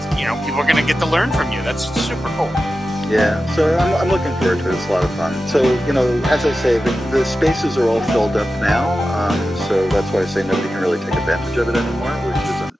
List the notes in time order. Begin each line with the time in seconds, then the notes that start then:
Already playing: G1 G2 D3 G3 B3 D4 G4 B4 D5 G5 D6
0.11 G5, kick, open hi-hat, shaker
0.27 G3 B3 D4 B4 F5
0.41 G3 B3 D4 B4 A#5, open hi-hat, shaker
0.58 G3 B3 D4 B4 F5
0.72 B1 G2 D3 G3 B3 D4 G4 B4 D5, snare, open hi-hat, shaker
1.02 G3 B3 D4 B4 C5, open hi-hat, shaker
1.17 G3 B3 D4 B4, shaker
1.31 C2 C3 E3 G3 D4 E4 G4 C5 D5 A5, kick, open hi-hat, shaker
1.35 G4 C5 E5 D6
1.49 shaker
1.64 G3 D4 E4 G4 C5 D5, open hi-hat, shaker
1.80 D4 E4 G4, shaker
1.95 C3 G3 D4 E4 G4 C5 D5, snare, open hi-hat, shaker
2.11 shaker
2.25 G#1 C3 E3 G3 D4 E4 G4, open hi-hat, shaker
2.41 shaker
2.55 G1 G2 D3 G3 B3 D4 G4 B4 D5 G5, kick, open hi-hat, shaker
2.71 G3 B3 D4 G4
2.86 G3 B3 D4 G4, open hi-hat, shaker
3.02 G3 B3 D4 G4
3.17 E1 G2 D3 G3 B3 D4 G4 B4 D5 E5, snare, open hi-hat, shaker
3.47 G2 D3 G3 B3 D4 G4, open hi-hat, shaker
3.62 G3 B3 D4 G4, shaker
3.78 F1 F3 C4 F4 A4 C5 F5 A5, kick, open hi-hat, shaker
3.95 shaker
4.08 F3 C4 F4 A4 A5, kick, open hi-hat, shaker
4.24 C4 F4 A4, shaker
4.39 F3 C4 F4 A4 B4, snare, open hi-hat, shaker
4.69 G1 G2 D3 G3 B3 D4 G4 B4 D5 G5 D6, open hi-hat, shaker
4.74 B4
4.87 shaker
5.01 D5, kick, open hi-hat, shaker
5.16 G3 B3 D4 B4, shaker
5.31 G3 B3 D4 B4, open hi-hat, shaker
5.46 G3 B3 D4 B4 D5, snare, shaker
5.60 B1 G2 D3 G3 B3 D4 G4 B4 D5, snare, open hi-hat, shaker
5.79 shaker
5.92 G3 B3 D4 B4 C5, open hi-hat, shaker
6.07 G3 B3 D4 B4, shaker
6.23 C2 C3 G3 C4 D4 E4 G4 C5 D5 E5 A5, kick, crash, shaker
6.39 shaker
6.53 G3 D4 E4 G4 C5 D5, open hi-hat, shaker
6.69 D4 E4 G4, shaker
6.84 C3 G3 D4 E4 G4 C5 D5, snare, open hi-hat, shaker
7.01 shaker
7.15 C2 C3 G3 C4 D4 E4 G4, open hi-hat, shaker
7.31 shaker
7.45 G1 G2 D3 G3 B3 D4 G4 B4 D5 G5 D6, kick, open hi-hat, shaker
7.61 G3 B3 D4 G4
7.75 G3 B3 D4 G4, open hi-hat, shaker
7.91 G3 B3 D4 G4, snare
8.00 F#5
8.06 C2 G2 D3 G3 B3 D4 G4 B4 D5 E5, snare, open hi-hat, shaker
8.37 G2 D3 G3 B3 D4 G4, open hi-hat, shaker
8.52 G3 B3 D4 G4, shaker
8.68 F1 F3 C4 F4 A4 C5 F5 C6, kick, open hi-hat, shaker
8.85 shaker
8.98 F3 C4 F4 A4 D5 G5, open hi-hat, shaker
9.13 C4 F4 A4, shaker
9.28 F3 C4 F4 A4, snare, open hi-hat, shaker
9.46 shaker
9.59 G1 G2 D3 G3 B3 D4 G4 B4 D5 G5 D6, open hi-hat, shaker
9.76 shaker
9.90 kick, open hi-hat, shaker
10.05 G3 B3 D4 G4
10.20 G3 B3 D4 G4, open hi-hat, shaker
10.36 G3 B3 D4 G4
10.49 G2 D3 G3 B3 D4 G4 B4 D5, snare, open hi-hat, shaker
10.81 G3 B3 D4 G4, open hi-hat, shaker
10.96 G3 B3 D4 G4, shaker
11.11 C2 C3 E3 G3 D4 E4 G4 C5 D5 E5 A5, kick, open hi-hat, shaker
11.28 shaker
11.41 G3 D4 E4 G4 C5 D5, open hi-hat, shaker
11.45 G4
11.58 D4 E4 G4, shaker
11.73 C3 G3 D4 E4 G4, snare, open hi-hat, shaker
11.89 shaker
12.03 C2 C3 E3 G3 D4 E4 G4, open hi-hat, shaker
12.08 G4
12.20 shaker
12.33 G1 G2 D3 G3 B3 D4 G4 B4 D5 G5, kick, open hi-hat, shaker
12.38 G4
12.51 G3 B3 D4 G4
12.66 G3, open hi-hat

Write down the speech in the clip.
you know, people are going to get to learn from you. That's super cool. Yeah, so I'm I'm looking forward to it. It's a lot of fun. So you know, as I say, the the spaces are all filled up now. Um, so that's why I say nobody can really take advantage of it anymore, which isn't